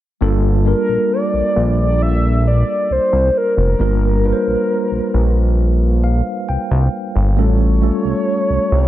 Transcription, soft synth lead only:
0.68 1.14 A#4 medium
1.13 1.79 D5 loud
1.80 2.04 D5 loud
2.02 2.49 E5 loud
2.47 2.94 D5 loud
2.92 3.39 C5 medium
3.37 3.58 A#4 medium
3.60 6.23 A#4 loud
7.39 8.88 C#5 loud

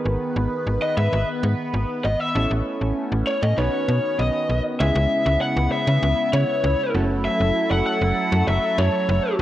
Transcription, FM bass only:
0.06 0.17 G#1 medium
0.36 0.47 G#1 loud
0.67 0.78 G#1 loud
0.97 1.09 G#2 loud
1.13 1.24 G#1 loud
1.43 1.55 G#2 loud
1.74 1.85 G#1 loud
2.05 2.16 G#1 loud
2.35 2.47 A1 loud
2.51 2.62 A1 loud
2.81 2.92 A1 medium
3.12 3.23 A1 loud
3.43 3.54 A2 loud
3.58 3.69 B1 loud
3.88 4.00 B2 medium
4.19 4.30 B1 loud
4.49 4.61 B1 medium
4.80 4.91 C#2 loud
4.95 5.07 C#2 loud
5.26 5.37 C#2 loud
5.57 5.68 C#2 loud
5.87 5.98 C#3 medium
6.03 6.14 C#2 loud
6.33 6.44 C#3 loud
6.64 6.75 C#2 loud
6.94 7.28 F#1 loud
7.40 7.52 F#1 medium
7.71 7.82 F#1 loud
8.01 8.13 F#1 loud
8.32 8.43 F#2 loud
8.47 8.59 F#1 loud
8.78 8.89 F#2 loud
9.09 9.20 F#1 loud

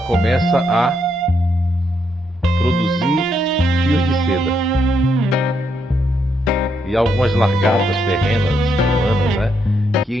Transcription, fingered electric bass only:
0.13 0.39 F2 medium
0.41 1.24 F3 medium
1.28 2.40 F2 medium
2.43 2.70 F2 loud
2.71 3.55 F3 medium
3.59 4.70 F2 medium
4.74 5.01 C2 medium
5.03 5.86 C3 medium
5.90 7.02 C2 medium
7.06 7.32 G1 medium
7.34 8.17 G2 medium
8.21 8.48 G1 medium
8.50 8.76 D2 medium
8.79 9.05 B1 medium
9.08 9.34 G1 medium
9.37 9.64 G#1 medium
9.66 10.04 G#2 medium

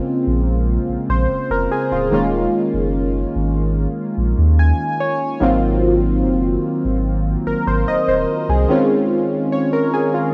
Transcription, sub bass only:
0.27 0.78 A#1 medium
0.89 0.97 A#1 soft
1.09 1.26 A#1 loud
1.30 1.38 F1 soft
1.50 1.67 F1 medium
1.91 2.08 D1 medium
2.12 2.46 D#1 loud
2.74 3.25 F#1 medium
3.35 3.86 G#1 medium
4.17 4.34 A#1 medium
4.38 4.72 D#2 loud
5.41 6.24 G#1 loud
6.23 6.57 F#1 medium
6.85 7.36 G#1 medium
7.46 7.54 G#1 soft
7.67 7.84 G#1 loud
7.87 7.95 D#1 soft
8.08 8.25 D#1 medium
8.49 8.66 C2 medium

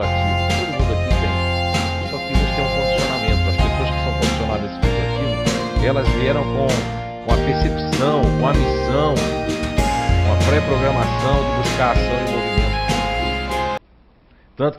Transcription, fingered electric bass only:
0.00 0.57 F1 medium
0.80 1.03 F1 medium
1.11 2.04 F1 medium
2.35 3.05 G#1 medium
3.28 3.51 F2 medium
3.59 4.52 D2 medium
4.83 5.53 A#1 medium
5.77 6.00 A#1 medium
6.07 7.00 A#1 medium
7.31 8.01 D#2 medium
8.24 8.47 D#3 medium
8.54 9.47 C2 medium
9.78 9.90 A#1 loud
10.09 10.56 F2 medium
10.71 11.18 A#1 medium
11.33 11.96 A#1 medium
11.96 12.42 G#1 medium
12.58 13.19 G#1 medium
13.19 13.65 C2 medium

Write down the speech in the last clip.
ativo, que todo mundo aqui tem. Só que uns têm um condicionamento. As pessoas que são condicionadas a esse filtro ativo, elas vieram com, com a percepção, com a missão, com a pré-programação de buscar a ação e o movimento. Tanto